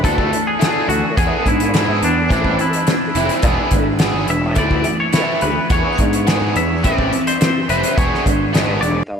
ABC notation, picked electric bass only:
X:1
M:4/4
L:1/16
Q:1/4=106
K:Emix
V:1 name="Picked electric bass" clef=bass
D,,2 z4 D,, z E,, z G,,3 G,, E,,2 | A,,,2 z4 =F,,, z E,,, z G,,,3 G,,, E,,,2 | D,,2 z4 D,, z E,, z G,,3 G,, E,,2 | A,,,2 z4 =F,,, z E,,, z G,,,3 G,,, E,,,2 |]